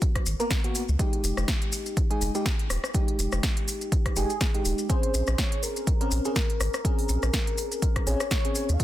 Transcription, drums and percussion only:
0.01 kick loud
0.01 closed hi-hat medium
0.01 maracas soft
0.15 kick medium
0.15 cross-stick medium
0.15 closed hi-hat soft
0.26 open hi-hat loud
0.26 maracas loud
0.40 closed hi-hat soft
0.40 maracas medium
0.50 kick loud
0.50 snare loud
0.50 closed hi-hat medium
0.50 maracas soft
0.64 closed hi-hat soft
0.75 open hi-hat loud
0.75 maracas medium
0.89 maracas soft
0.99 kick loud
0.99 closed hi-hat medium
0.99 maracas soft
1.13 closed hi-hat soft
1.24 open hi-hat loud
1.24 maracas medium
1.37 cross-stick medium
1.37 maracas medium
1.48 kick loud
1.48 snare loud
1.48 closed hi-hat medium
1.48 maracas soft
1.62 closed hi-hat soft
1.72 open hi-hat loud
1.72 maracas medium
1.86 closed hi-hat soft
1.86 maracas soft
1.97 kick loud
1.97 closed hi-hat medium
1.97 maracas soft
2.11 closed hi-hat soft
2.21 open hi-hat loud
2.21 maracas medium
2.35 closed hi-hat soft
2.35 maracas soft
2.46 kick loud
2.46 snare loud
2.46 closed hi-hat medium
2.46 maracas soft
2.59 closed hi-hat soft
2.70 cross-stick medium
2.70 open hi-hat loud
2.70 maracas medium
2.84 cross-stick medium
2.84 maracas medium
2.94 kick loud
2.94 closed hi-hat medium
2.94 maracas soft
3.08 closed hi-hat soft
3.19 open hi-hat loud
3.19 maracas medium
3.32 cross-stick medium
3.32 maracas medium
3.43 kick loud
3.43 snare loud
3.43 closed hi-hat medium
3.43 maracas soft
3.57 closed hi-hat medium
3.68 open hi-hat loud
3.68 maracas medium
3.81 closed hi-hat soft
3.81 maracas soft
3.92 kick loud
3.92 closed hi-hat medium
3.92 maracas soft
4.06 kick medium
4.06 cross-stick medium
4.06 closed hi-hat soft
4.16 open hi-hat loud
4.16 maracas medium
4.30 closed hi-hat soft
4.30 maracas medium
4.41 kick loud
4.41 snare loud
4.41 closed hi-hat medium
4.41 maracas soft
4.54 closed hi-hat soft
4.65 open hi-hat loud
4.65 maracas medium
4.78 maracas medium
4.89 kick loud
4.89 closed hi-hat medium
4.89 maracas soft
5.03 closed hi-hat medium
5.14 open hi-hat loud
5.14 maracas medium
5.27 cross-stick medium
5.27 maracas soft
5.38 kick loud
5.38 snare loud
5.38 closed hi-hat medium
5.38 maracas soft
5.52 closed hi-hat medium
5.63 open hi-hat loud
5.63 maracas medium
5.76 closed hi-hat soft
5.76 maracas medium
5.87 kick loud
5.87 closed hi-hat medium
5.87 maracas soft
6.01 closed hi-hat medium
6.11 open hi-hat loud
6.11 maracas medium
6.25 closed hi-hat soft
6.25 maracas soft
6.35 kick loud
6.35 snare loud
6.35 closed hi-hat medium
6.35 maracas soft
6.50 closed hi-hat medium
6.61 cross-stick medium
6.61 open hi-hat loud
6.61 maracas medium
6.74 cross-stick medium
6.74 maracas soft
6.85 kick loud
6.85 closed hi-hat medium
6.85 maracas soft
6.99 open hi-hat medium
7.09 open hi-hat loud
7.09 maracas medium
7.22 cross-stick medium
7.22 maracas medium
7.33 kick loud
7.33 snare loud
7.33 closed hi-hat medium
7.33 maracas soft
7.47 closed hi-hat medium
7.58 open hi-hat loud
7.58 maracas medium
7.72 closed hi-hat soft
7.72 maracas medium
7.82 kick loud
7.82 closed hi-hat medium
7.82 maracas soft
7.96 kick medium
7.96 cross-stick medium
7.96 closed hi-hat medium
8.07 open hi-hat loud
8.07 maracas medium
8.20 cross-stick medium
8.20 closed hi-hat soft
8.20 maracas medium
8.31 kick loud
8.31 snare loud
8.31 closed hi-hat medium
8.31 maracas soft
8.45 closed hi-hat medium
8.55 open hi-hat loud
8.55 maracas medium
8.69 closed hi-hat soft
8.69 maracas medium
8.80 kick loud
8.80 closed hi-hat medium
8.80 maracas soft

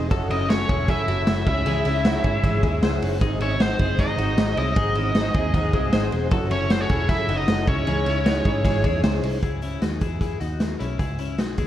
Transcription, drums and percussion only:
0.11 kick loud
0.11 ride medium
0.30 ride medium
0.50 snare loud
0.50 ride medium
0.69 kick loud
0.69 ride medium
0.88 kick loud
0.88 snare soft
0.88 ride medium
1.08 ride medium
1.27 snare loud
1.27 ride medium
1.47 kick loud
1.47 crash medium
1.66 ride medium
1.85 ride medium
2.05 snare loud
2.05 ride medium
2.24 kick medium
2.24 ride medium
2.44 kick medium
2.44 ride medium
2.63 kick medium
2.63 ride medium
2.83 snare loud
2.83 ride medium
3.02 open hi-hat medium
3.02 ride medium
3.21 kick loud
3.21 hi-hat pedal medium
3.21 ride medium
3.40 ride medium
3.60 snare loud
3.60 ride medium
3.79 kick medium
3.79 ride medium
3.99 kick medium
3.99 snare soft
3.99 ride medium
4.18 ride medium
4.38 snare loud
4.38 ride medium
4.57 ride medium
4.76 kick loud
4.76 ride medium
4.95 ride medium
5.15 snare loud
5.15 ride medium
5.34 kick loud
5.34 ride medium
5.54 kick medium
5.54 ride medium
5.73 kick loud
5.73 ride medium
5.93 snare loud
5.93 ride medium
6.12 ride medium
6.31 kick loud
6.31 ride medium
6.51 ride medium
6.70 snare loud
6.70 ride medium
6.89 kick medium
6.89 ride medium
7.09 kick medium
7.09 snare soft
7.09 ride medium
7.29 ride medium
7.48 snare loud
7.48 ride medium
7.67 kick loud
7.67 ride medium
7.87 ride medium
8.06 ride medium
8.26 snare loud
8.26 ride medium
8.45 kick loud
8.45 ride medium
8.65 kick medium
8.65 snare soft
8.65 ride medium
8.84 kick medium
8.84 ride medium
9.04 snare loud
9.04 ride medium
9.23 open hi-hat medium
9.23 ride medium
9.43 kick medium
9.43 closed hi-hat medium
9.62 closed hi-hat medium
9.82 snare medium
9.82 closed hi-hat medium
10.01 kick medium
10.01 closed hi-hat medium
10.21 kick medium
10.21 snare soft
10.21 closed hi-hat medium
10.41 closed hi-hat medium
10.60 snare loud
10.60 closed hi-hat medium
10.80 closed hi-hat medium
10.99 kick loud
10.99 closed hi-hat medium
11.19 closed hi-hat medium
11.38 snare medium
11.38 closed hi-hat medium
11.58 kick medium
11.58 closed hi-hat medium

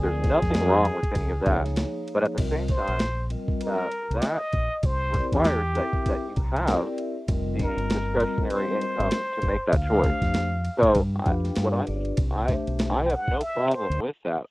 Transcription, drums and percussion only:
0.24 kick medium
0.24 snare soft
0.24 ride medium
0.42 kick medium
0.42 snare soft
0.42 ride soft
0.54 snare loud
0.54 hi-hat pedal medium
0.54 ride medium
0.85 ride medium
1.03 kick medium
1.03 ride soft
1.15 kick medium
1.15 ride medium
1.46 kick medium
1.46 ride soft
1.65 snare soft
1.65 ride soft
1.76 snare loud
1.76 hi-hat pedal medium
1.76 ride medium
2.08 ride medium
2.25 ride soft
2.38 kick loud
2.38 crash loud
2.38 ride medium
2.68 kick medium
2.68 snare soft
2.68 ride medium
2.88 ride soft
2.99 snare loud
2.99 hi-hat pedal medium
2.99 ride medium
3.30 ride medium
3.48 kick medium
3.61 ride medium
3.92 ride soft
4.11 ride soft
4.22 snare loud
4.22 hi-hat pedal medium
4.22 ride medium
4.53 kick medium
4.53 ride medium
4.83 kick loud
4.83 ride medium
5.14 kick medium
5.14 snare soft
5.14 ride medium
5.32 kick medium
5.32 ride medium
5.44 snare loud
5.44 hi-hat pedal medium
5.44 ride medium
5.75 ride medium
5.93 kick medium
6.06 kick medium
6.06 ride medium
6.36 kick medium
6.36 ride soft
6.56 ride soft
6.67 snare loud
6.67 hi-hat pedal medium
6.67 ride medium
6.98 ride medium
7.28 kick loud
7.28 ride medium
7.59 kick medium
7.59 snare soft
7.59 ride medium
7.78 ride soft
7.90 snare loud
7.90 hi-hat pedal soft
7.90 ride medium
8.20 ride medium
8.38 kick medium
8.50 ride medium
8.81 ride medium
9.00 ride soft
9.11 snare loud
9.11 hi-hat pedal medium
9.11 ride medium
9.42 kick medium
9.42 ride medium
9.73 kick loud
9.73 ride medium
10.04 kick medium
10.04 snare soft
10.04 ride medium
10.22 kick medium
10.22 snare soft
10.22 ride soft
10.34 snare loud
10.34 hi-hat pedal medium
10.34 ride medium
10.65 ride medium
10.82 kick medium
10.82 ride soft
10.95 kick medium
10.95 ride medium
11.26 kick medium
11.26 ride soft
11.45 snare soft
11.45 ride soft
11.56 snare loud
11.56 hi-hat pedal medium
11.56 ride medium
11.87 ride soft
12.05 ride soft
12.17 kick loud
12.17 ride medium
12.48 kick medium
12.48 snare soft
12.48 ride medium
12.67 ride soft
12.79 snare loud
12.79 hi-hat pedal medium
12.79 ride medium
13.10 ride medium
13.28 kick medium
13.41 ride medium
13.71 ride soft
13.91 ride soft

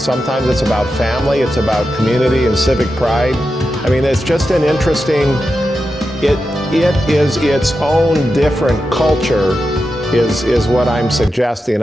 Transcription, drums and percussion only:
0.12 closed hi-hat medium
0.39 closed hi-hat medium
0.52 kick medium
0.65 snare medium
0.65 closed hi-hat medium
0.92 closed hi-hat medium
1.19 kick medium
1.19 closed hi-hat medium
1.46 closed hi-hat medium
1.72 snare loud
1.72 closed hi-hat medium
1.99 closed hi-hat medium
2.26 closed hi-hat medium
2.53 closed hi-hat medium
2.66 kick loud
2.80 snare medium
2.80 closed hi-hat medium
3.06 closed hi-hat medium
3.33 kick medium
3.33 high tom soft
3.60 mid tom medium
3.73 mid tom medium
3.87 mid tom medium
4.14 floor tom medium
4.27 floor tom medium
4.40 kick loud
4.40 crash medium
4.67 closed hi-hat medium
4.80 kick loud
4.94 snare medium
4.94 closed hi-hat medium
5.20 closed hi-hat medium
5.47 kick medium
5.47 closed hi-hat medium
5.74 closed hi-hat medium
6.01 snare loud
6.01 closed hi-hat medium
6.28 kick loud
6.28 closed hi-hat medium
6.55 closed hi-hat medium
6.81 closed hi-hat medium
6.95 kick loud
7.08 snare loud
7.08 closed hi-hat medium
7.35 closed hi-hat medium
7.62 kick medium
7.62 closed hi-hat medium
7.88 closed hi-hat medium
8.15 snare loud
8.15 closed hi-hat medium
8.42 kick medium
8.42 closed hi-hat medium
8.69 kick loud
8.69 closed hi-hat medium
8.96 closed hi-hat medium
9.09 kick loud
9.22 snare loud
9.22 closed hi-hat medium
9.49 closed hi-hat medium
9.76 kick medium
9.76 closed hi-hat medium
10.03 closed hi-hat medium
10.29 snare loud
10.29 closed hi-hat medium
10.56 kick loud
10.56 closed hi-hat medium
10.83 closed hi-hat medium
11.10 closed hi-hat medium
11.23 kick loud

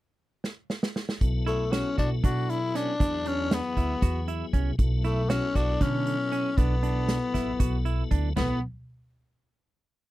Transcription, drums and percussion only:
0.44 snare medium
0.70 snare medium
0.83 snare medium
0.96 snare medium
1.09 snare medium
1.21 kick medium
1.21 closed hi-hat medium
1.47 closed hi-hat soft
1.73 snare medium
1.73 closed hi-hat medium
1.98 kick medium
1.98 closed hi-hat soft
2.24 kick medium
2.24 closed hi-hat medium
2.50 closed hi-hat medium
2.75 snare soft
2.75 closed hi-hat medium
3.00 kick medium
3.00 closed hi-hat medium
3.26 closed hi-hat soft
3.51 snare medium
3.51 closed hi-hat medium
3.77 kick medium
3.77 closed hi-hat soft
4.02 kick medium
4.02 closed hi-hat medium
4.28 closed hi-hat soft
4.53 kick medium
4.53 closed hi-hat soft
4.79 kick medium
4.79 closed hi-hat medium
5.04 closed hi-hat soft
5.30 snare medium
5.30 closed hi-hat medium
5.55 kick medium
5.55 snare soft
5.55 closed hi-hat medium
5.81 kick medium
5.81 snare soft
5.81 closed hi-hat medium
6.06 closed hi-hat medium
6.32 closed hi-hat medium
6.58 kick medium
6.58 closed hi-hat medium
6.83 closed hi-hat medium
7.08 snare medium
7.08 closed hi-hat medium
7.34 kick medium
7.34 snare soft
7.34 closed hi-hat soft
7.60 kick medium
7.60 closed hi-hat medium
7.86 closed hi-hat medium
8.11 kick medium
8.11 closed hi-hat soft
8.37 snare medium
8.37 floor tom medium
8.37 crash medium

